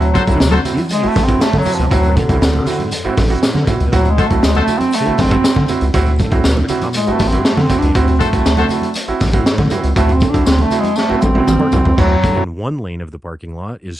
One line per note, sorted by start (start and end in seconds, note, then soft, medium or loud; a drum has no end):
0.00 0.17 D2 loud
0.00 0.53 F#3 medium
0.00 closed hi-hat soft
0.14 0.30 D3 medium
0.14 0.30 A3 medium
0.14 0.22 F#4 loud
0.14 0.22 A4 medium
0.14 0.22 C5 loud
0.14 kick medium
0.14 closed hi-hat medium
0.14 tambourine soft
0.14 high conga medium
0.27 0.37 C2 loud
0.27 0.42 C4 medium
0.27 0.39 E4 medium
0.27 0.39 F#4 medium
0.27 kick medium
0.27 closed hi-hat medium
0.40 0.59 D2 medium
0.40 0.45 E4 soft
0.40 0.45 F#4 soft
0.40 snare loud
0.40 tambourine loud
0.40 muted conga soft
0.51 0.68 D3 medium
0.51 0.67 A3 medium
0.51 0.60 F#4 loud
0.51 0.60 A4 loud
0.51 0.60 C5 loud
0.51 closed hi-hat soft
0.51 high conga medium
0.51 low conga medium
0.65 0.80 C4 medium
0.65 0.80 E4 medium
0.65 0.80 F#4 medium
0.65 closed hi-hat medium
0.65 tambourine medium
0.65 low conga medium
0.77 closed hi-hat soft
0.77 high conga medium
0.89 1.09 G#3 loud
0.89 closed hi-hat loud
0.89 tambourine medium
0.89 muted conga soft
1.03 1.09 A1 soft
1.03 1.18 C4 medium
1.03 1.18 E4 medium
1.03 1.18 F#4 medium
1.03 closed hi-hat soft
1.03 muted conga soft
1.08 1.26 A3 loud
1.16 1.35 A1 loud
1.16 1.30 D3 medium
1.16 1.30 A3 medium
1.16 kick loud
1.16 snare soft
1.16 open hi-hat medium
1.16 tambourine medium
1.16 high conga medium
1.24 1.43 C4 loud
1.24 1.43 C4 medium
1.24 1.39 E4 medium
1.24 1.39 F#4 medium
1.29 kick loud
1.29 closed hi-hat medium
1.40 1.59 A3 loud
1.40 1.46 E4 soft
1.40 1.46 F#4 soft
1.40 snare loud
1.40 tambourine loud
1.40 muted conga soft
1.53 1.68 D3 medium
1.53 1.63 D3 loud
1.53 1.68 A3 medium
1.53 kick medium
1.53 snare soft
1.53 closed hi-hat soft
1.53 high conga medium
1.58 1.76 F#3 loud
1.66 1.81 C4 medium
1.66 1.81 E4 medium
1.66 1.81 F#4 medium
1.66 closed hi-hat medium
1.66 tambourine medium
1.66 low conga medium
1.75 1.93 F3 loud
1.75 closed hi-hat medium
1.79 1.88 C#2 medium
1.91 2.19 D2 loud
1.91 2.18 F#3 medium
1.91 2.06 C4 loud
1.91 2.06 E4 medium
1.91 2.06 F#4 loud
1.91 kick medium
1.91 closed hi-hat medium
2.03 closed hi-hat soft
2.03 muted conga soft
2.16 2.31 D3 medium
2.16 2.92 D3 loud
2.16 2.31 A3 medium
2.16 kick medium
2.16 closed hi-hat medium
2.16 tambourine soft
2.16 high conga medium
2.29 2.39 C2 loud
2.29 2.44 C4 medium
2.29 2.40 E4 medium
2.29 2.40 F#4 medium
2.29 kick medium
2.29 closed hi-hat medium
2.41 2.60 D2 medium
2.41 2.47 E4 soft
2.41 2.47 F#4 soft
2.41 snare loud
2.41 tambourine loud
2.41 muted conga soft
2.54 2.69 D3 medium
2.54 2.69 A3 medium
2.54 closed hi-hat soft
2.54 muted conga soft
2.54 high conga medium
2.54 low conga medium
2.66 2.82 C4 medium
2.66 2.82 E4 medium
2.66 2.82 F#4 medium
2.66 closed hi-hat medium
2.66 tambourine medium
2.66 low conga medium
2.79 closed hi-hat soft
2.79 high conga medium
2.91 closed hi-hat loud
2.91 tambourine medium
2.91 muted conga soft
3.05 3.10 A1 soft
3.05 3.19 C4 medium
3.05 3.20 E4 medium
3.05 3.20 F#4 medium
3.17 3.36 A1 loud
3.17 3.32 D3 medium
3.17 3.32 A3 medium
3.17 kick loud
3.17 snare soft
3.17 open hi-hat medium
3.17 tambourine soft
3.17 high conga medium
3.30 3.45 C4 medium
3.30 3.41 E4 medium
3.30 3.41 F#4 medium
3.30 closed hi-hat medium
3.42 3.47 E4 soft
3.42 3.47 F#4 soft
3.42 snare loud
3.42 tambourine medium
3.42 muted conga soft
3.55 3.64 D3 loud
3.55 3.70 D3 medium
3.55 3.70 A3 medium
3.55 snare soft
3.55 closed hi-hat soft
3.55 high conga medium
3.67 3.82 C4 medium
3.67 3.82 E4 medium
3.67 3.82 F#4 medium
3.67 kick medium
3.67 closed hi-hat medium
3.67 tambourine soft
3.67 low conga medium
3.80 3.90 C#2 medium
3.80 closed hi-hat medium
3.92 4.21 D2 loud
3.92 4.11 F#3 medium
3.92 4.07 C4 medium
3.92 4.07 E4 medium
3.92 4.08 F#4 loud
3.92 kick loud
3.92 closed hi-hat medium
3.92 tambourine soft
3.92 muted conga soft
4.05 closed hi-hat soft
4.05 muted conga soft
4.10 4.28 G#3 medium
4.18 4.33 D3 medium
4.18 4.33 A3 medium
4.18 4.26 F#4 medium
4.18 4.26 A4 medium
4.18 4.26 C5 loud
4.18 kick medium
4.18 closed hi-hat medium
4.18 high conga medium
4.27 4.45 A3 medium
4.27 4.45 C4 medium
4.27 4.41 E4 medium
4.27 closed hi-hat medium
4.31 4.40 C2 loud
4.31 4.42 F#4 medium
4.31 kick medium
4.43 4.62 D2 medium
4.43 4.60 G#3 medium
4.43 4.48 E4 soft
4.43 4.48 F#4 soft
4.43 snare loud
4.43 tambourine loud
4.55 4.70 D3 medium
4.55 4.71 A3 medium
4.55 4.63 F#4 loud
4.55 4.63 A4 loud
4.55 4.63 C5 loud
4.55 closed hi-hat soft
4.55 muted conga soft
4.55 high conga medium
4.55 low conga medium
4.61 4.80 A3 loud
4.68 4.83 C4 medium
4.68 4.83 E4 medium
4.68 4.83 F#4 medium
4.68 closed hi-hat medium
4.68 tambourine medium
4.68 low conga medium
4.78 4.97 C4 loud
4.78 closed hi-hat medium
4.78 high conga medium
4.92 5.19 A3 loud
4.92 closed hi-hat loud
4.92 tambourine medium
5.05 5.12 A1 soft
5.05 5.21 C4 medium
5.05 5.21 E4 medium
5.05 5.21 F#4 medium
5.05 closed hi-hat soft
5.05 muted conga soft
5.18 5.37 A1 loud
5.18 5.34 D3 medium
5.18 5.34 A3 medium
5.18 5.91 C4 loud
5.18 kick loud
5.18 snare soft
5.18 open hi-hat medium
5.18 tambourine medium
5.18 high conga medium
5.31 5.46 C4 medium
5.31 5.43 E4 medium
5.31 5.43 F#4 medium
5.31 kick loud
5.31 closed hi-hat medium
5.44 5.49 E4 soft
5.44 5.49 F#4 soft
5.44 snare loud
5.44 tambourine loud
5.44 muted conga soft
5.56 5.66 D3 loud
5.56 5.71 D3 medium
5.56 5.71 A3 medium
5.56 kick medium
5.56 snare soft
5.56 high conga medium
5.68 5.84 C4 medium
5.68 5.84 E4 medium
5.68 5.84 F#4 medium
5.68 closed hi-hat medium
5.68 tambourine soft
5.68 low conga medium
5.81 5.91 C#2 medium
5.81 closed hi-hat medium
5.94 6.22 D2 loud
5.94 6.09 C4 loud
5.94 6.09 E4 medium
5.94 6.09 F#4 loud
5.94 kick loud
5.94 closed hi-hat medium
5.94 tambourine soft
6.06 closed hi-hat soft
6.19 6.34 D3 medium
6.19 6.34 A3 medium
6.19 kick medium
6.19 closed hi-hat medium
6.19 tambourine soft
6.19 high conga medium
6.31 6.41 C2 loud
6.31 6.47 C4 medium
6.31 6.43 E4 medium
6.31 6.43 F#4 medium
6.31 kick medium
6.31 closed hi-hat medium
6.44 6.63 D2 medium
6.44 6.49 E4 soft
6.44 6.49 F#4 soft
6.44 snare loud
6.44 tambourine loud
6.56 6.72 D3 medium
6.56 6.72 A3 medium
6.56 closed hi-hat soft
6.56 high conga medium
6.56 low conga medium
6.68 6.84 C4 medium
6.68 6.84 E4 medium
6.68 6.84 F#4 medium
6.68 closed hi-hat medium
6.68 tambourine medium
6.68 low conga medium
6.81 closed hi-hat medium
6.81 high conga medium
6.93 7.13 G#3 medium
6.93 closed hi-hat loud
6.93 tambourine medium
6.93 muted conga soft
7.07 7.13 A1 soft
7.07 7.22 C4 medium
7.07 7.22 E4 medium
7.07 7.22 F#4 medium
7.07 closed hi-hat soft
7.07 muted conga soft
7.12 7.30 A3 medium
7.19 7.38 A1 loud
7.19 7.35 D3 medium
7.19 7.35 A3 medium
7.19 kick loud
7.19 snare soft
7.19 open hi-hat medium
7.19 tambourine medium
7.19 high conga medium
7.28 7.47 C4 medium
7.28 7.43 E4 medium
7.28 closed hi-hat medium
7.33 7.43 F#4 medium
7.45 7.63 A3 medium
7.45 7.50 E4 soft
7.45 7.50 F#4 soft
7.45 snare loud
7.45 tambourine medium
7.45 muted conga soft
7.57 7.67 D3 loud
7.57 7.72 D3 medium
7.57 7.72 A3 medium
7.57 snare soft
7.57 closed hi-hat soft
7.57 muted conga soft
7.57 high conga medium
7.62 7.80 C4 loud
7.69 7.85 C4 medium
7.69 7.85 E4 medium
7.69 7.85 F#4 medium
7.69 kick medium
7.69 closed hi-hat medium
7.69 tambourine soft
7.69 low conga medium
7.78 7.97 D4 loud
7.78 closed hi-hat medium
7.83 7.92 C#2 loud
7.95 8.23 D2 loud
7.95 8.10 C4 medium
7.95 8.22 C4 loud
7.95 8.10 E4 medium
7.95 8.10 F#4 loud
7.95 kick loud
7.95 closed hi-hat medium
7.95 muted conga soft
8.08 closed hi-hat soft
8.08 muted conga soft
8.19 8.35 D3 medium
8.19 8.96 A3 medium
8.19 8.35 A3 medium
8.19 8.28 F#4 loud
8.19 8.28 A4 loud
8.19 8.28 C5 loud
8.19 kick medium
8.19 closed hi-hat medium
8.19 tambourine soft
8.19 high conga medium
8.33 8.43 C2 medium
8.33 8.48 C4 medium
8.33 8.44 E4 medium
8.33 8.44 F#4 medium
8.33 kick medium
8.33 closed hi-hat medium
8.46 8.64 D2 medium
8.46 8.51 E4 soft
8.46 8.51 F#4 soft
8.46 snare loud
8.46 tambourine loud
8.57 8.73 D3 medium
8.57 8.73 A3 medium
8.57 8.66 F#4 loud
8.57 8.66 A4 medium
8.57 8.66 C5 loud
8.57 closed hi-hat soft
8.57 muted conga soft
8.57 high conga medium
8.57 low conga medium
8.69 8.86 C4 medium
8.69 8.86 E4 medium
8.69 8.86 F#4 medium
8.69 closed hi-hat medium
8.69 tambourine medium
8.69 low conga medium
8.82 closed hi-hat medium
8.82 high conga medium
8.94 closed hi-hat loud
8.94 tambourine medium
8.94 muted conga soft
9.08 9.13 A1 medium
9.08 9.23 C4 medium
9.08 9.23 E4 medium
9.08 9.23 F#4 medium
9.08 closed hi-hat soft
9.20 9.40 A1 loud
9.20 9.36 D3 medium
9.20 9.36 A3 medium
9.20 kick loud
9.20 snare soft
9.20 open hi-hat medium
9.20 tambourine medium
9.20 high conga medium
9.33 9.48 C4 medium
9.33 9.45 E4 medium
9.33 9.45 F#4 medium
9.33 kick loud
9.33 closed hi-hat medium
9.46 9.51 E4 soft
9.46 9.51 F#4 soft
9.46 snare loud
9.46 tambourine loud
9.58 9.68 D3 loud
9.58 9.74 D3 medium
9.58 9.74 A3 medium
9.58 kick medium
9.58 snare soft
9.58 closed hi-hat soft
9.58 muted conga soft
9.58 high conga medium
9.70 9.86 C4 medium
9.70 9.86 E4 medium
9.70 9.86 F#4 medium
9.70 closed hi-hat medium
9.70 tambourine soft
9.70 low conga medium
9.83 9.93 C#2 medium
9.83 closed hi-hat medium
9.96 10.24 D2 loud
9.96 10.14 A3 medium
9.96 10.11 C4 medium
9.96 10.11 E4 medium
9.96 10.12 F#4 loud
9.96 kick loud
9.96 closed hi-hat medium
9.96 tambourine soft
10.08 closed hi-hat soft
10.08 muted conga soft
10.13 10.31 C4 loud
10.20 10.37 D3 medium
10.20 10.37 A3 medium
10.20 kick medium
10.20 closed hi-hat medium
10.20 tambourine soft
10.20 high conga medium
10.30 10.47 D4 loud
10.34 10.44 C2 medium
10.34 10.49 C4 medium
10.34 10.45 E4 medium
10.34 10.45 F#4 medium
10.34 kick medium
10.34 closed hi-hat medium
10.46 10.66 D2 medium
10.46 10.64 C4 medium
10.46 10.52 E4 soft
10.46 10.52 F#4 soft
10.46 snare loud
10.46 tambourine loud
10.46 muted conga soft
10.58 10.74 D3 medium
10.58 10.74 A3 medium
10.58 10.81 A3 loud
10.58 closed hi-hat soft
10.58 muted conga soft
10.58 high conga medium
10.58 low conga medium
10.71 10.87 C4 medium
10.71 10.87 E4 medium
10.71 10.87 F#4 medium
10.71 closed hi-hat medium
10.71 tambourine medium
10.71 low conga medium
10.79 10.98 G#3 loud
10.84 closed hi-hat medium
10.84 high conga medium
10.96 11.23 A3 medium
10.96 snare medium
10.96 tambourine medium
11.09 11.15 A1 soft
11.09 11.24 C4 medium
11.09 11.25 E4 medium
11.09 11.25 F#4 medium
11.09 muted conga soft
11.21 11.41 A1 medium
11.21 11.37 D3 medium
11.21 11.37 A3 medium
11.21 11.97 C4 loud
11.21 high tom medium
11.21 tambourine medium
11.21 high conga medium
11.34 11.50 C4 medium
11.34 11.46 E4 medium
11.34 11.46 F#4 medium
11.34 high tom medium
11.47 11.57 A1 loud
11.47 11.53 E4 soft
11.47 11.53 F#4 soft
11.47 mid tom medium
11.47 tambourine loud
11.47 high conga medium
11.60 11.75 D3 medium
11.60 11.75 A3 medium
11.60 muted conga soft
11.60 high conga medium
11.72 11.83 C2 medium
11.72 11.87 C4 medium
11.72 11.88 E4 medium
11.72 11.88 F#4 medium
11.72 floor tom loud
11.72 tambourine medium
11.72 low conga medium
11.85 11.95 C#2 loud
11.85 floor tom loud
11.97 12.17 D2 loud
11.97 12.45 F#3 loud
11.97 12.13 C4 medium
11.97 12.13 E4 medium
11.97 12.13 F#4 loud
11.97 kick loud
11.97 crash medium
11.97 tambourine soft
12.23 12.38 D3 medium
12.23 12.38 A3 medium
12.23 kick medium
12.23 closed hi-hat medium
12.35 12.41 C3 soft
12.35 12.45 C4 medium
12.35 12.45 E4 medium
12.35 12.45 F#4 medium